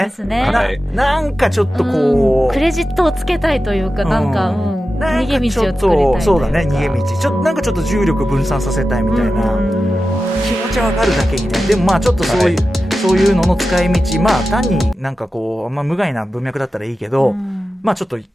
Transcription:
0.23 F#1 A3 F#4 C#5 F#5
0.75 F#1
0.92 F#1
1.43 F#2
2.12 G#1
2.29 F#1
2.80 F#1
2.98 F#1
3.49 F#1
3.66 F#1
4.17 F#2
4.86 G#1
5.03 F#1
5.72 F#1 B5
6.23 F#1
6.40 F#1
6.92 F#2
7.60 G#1
7.78 F#1
8.29 F#1
8.46 F#1
8.97 F#1
9.15 F#1
9.66 F#2
9.83 noise sweep
10.35 G#1
10.69 E1
11.03 A1, snare
11.12 snare
11.20 F#1 G#5, kick, closed hi-hat
11.38 closed hi-hat
11.55 snare, closed hi-hat
11.72 F#1, closed hi-hat
11.89 F#1, closed hi-hat
12.06 kick, closed hi-hat
12.23 snare, closed hi-hat
12.32 snare
12.40 F#2, closed hi-hat
12.57 kick, closed hi-hat
12.75 kick, closed hi-hat
12.92 snare, closed hi-hat
13.09 G#1, closed hi-hat
13.17 snare
13.26 F#1, closed hi-hat
13.43 kick, closed hi-hat
13.60 snare, closed hi-hat
13.77 F#1, closed hi-hat
13.95 F#1, kick, closed hi-hat
14.12 closed hi-hat
14.29 snare, closed hi-hat
14.46 F#1, closed hi-hat
14.63 F#1, closed hi-hat
14.80 kick, closed hi-hat

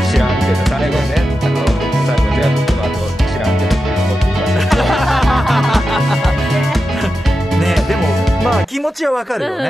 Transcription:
Already playing: A3 F#4 C#5
0.04 muted clean electric guitar stroke, closed hi-hat
0.15 F#1, muted clean electric guitar stroke, kick, closed hi-hat
0.29 C#4 E4 A4
0.40 F#2 C#4 E4 A4, closed hi-hat
0.55 muted clean electric guitar stroke, closed hi-hat
0.66 B1, muted clean electric guitar stroke, kick, snare, clap
0.79 C#4 E4 A4, snare
0.90 C2 C#4 E4 A4, open hi-hat
1.05 muted clean electric guitar stroke, closed hi-hat
1.16 C#2 G#3 B3 E4 G#4 B4, kick, closed hi-hat
1.30 closed hi-hat
1.41 C#3 B3 E4 G#4, closed hi-hat
1.55 B3 E4 G#4, closed hi-hat
1.67 G#1, muted clean electric guitar stroke, kick, snare, clap
1.80 B3 E4 G#4, closed hi-hat
1.92 C#3 B3 E4 B4, open hi-hat
2.06 muted clean electric guitar stroke, closed hi-hat
2.18 C#2, muted clean electric guitar stroke, kick, closed hi-hat
2.31 B3 E4 G#4
2.42 C#3 B3 E4 G#4, closed hi-hat
2.56 muted clean electric guitar stroke, closed hi-hat
2.68 E1, muted clean electric guitar stroke, kick, snare, clap
2.83 B3 E4 G#4, closed hi-hat
2.94 F1, muted clean electric guitar stroke, open hi-hat
3.08 muted clean electric guitar stroke, closed hi-hat
3.19 F#1 A3 C#4 E4 F#4 A4 D#5, kick, closed hi-hat
3.33 closed hi-hat
3.44 F#2 C#4 E4 A4, closed hi-hat
3.59 C#4 E4 A4, closed hi-hat
3.70 C#2, muted clean electric guitar stroke, kick, snare, clap
3.85 C#4 E4 A4
3.96 F#2 C#4 E4 B4, open hi-hat
4.10 muted clean electric guitar stroke, closed hi-hat
4.21 F#1, muted clean electric guitar stroke, kick, closed hi-hat
4.35 C#4 E4 A4, closed hi-hat
4.46 F#2 C#4 E4 A4, closed hi-hat
4.60 muted clean electric guitar stroke, closed hi-hat
4.72 B1, muted clean electric guitar stroke, kick, snare, clap
4.86 C#4 E4 A4, snare, closed hi-hat
4.97 C2, muted clean electric guitar stroke, open hi-hat
5.11 muted clean electric guitar stroke, closed hi-hat
5.22 C#2 G#3 B3 E4 G#4 C#5, kick, closed hi-hat
5.37 closed hi-hat
5.48 C#3 B3 E4 G#4, closed hi-hat
5.62 B3 E4 G#4, closed hi-hat
5.73 G#1, muted clean electric guitar stroke, kick, snare, clap
5.87 B3 E4 G#4, closed hi-hat
5.98 C#3 B3 E4 B4, open hi-hat
6.13 muted clean electric guitar stroke, closed hi-hat
6.24 C#2, muted clean electric guitar stroke, kick, closed hi-hat
6.38 B3 E4 G#4, closed hi-hat
6.49 C#3 B3 E4 G#4, closed hi-hat
6.63 muted clean electric guitar stroke, closed hi-hat
6.75 E1, muted clean electric guitar stroke, kick, snare, clap
6.89 B3 E4 G#4, snare
7.00 F1, muted clean electric guitar stroke, closed hi-hat
7.14 muted clean electric guitar stroke, closed hi-hat
7.25 F#1 C#4 E4 A4 E5, kick, closed hi-hat
7.40 closed hi-hat
7.51 F#2 C#4 E4 A4, closed hi-hat
7.65 C#4 E4 A4, closed hi-hat
7.76 C#2, kick, snare, clap, tambourine
7.90 C#4 E4 A4, closed hi-hat
8.01 F#2 C#4 E4 B4, open hi-hat
8.16 muted clean electric guitar stroke, closed hi-hat
8.27 F#1, muted clean electric guitar stroke, kick, closed hi-hat
8.40 C#4 E4 A4, closed hi-hat
8.52 F#2 C#4 E4 A4, closed hi-hat

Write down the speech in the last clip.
知らんけど、うん。最後にね、あの、うん。僕も最後に全部この後、知らんけどって言うつもりでいますけども、 先生。ねえ、でも、まあ気持ちはわかるよね。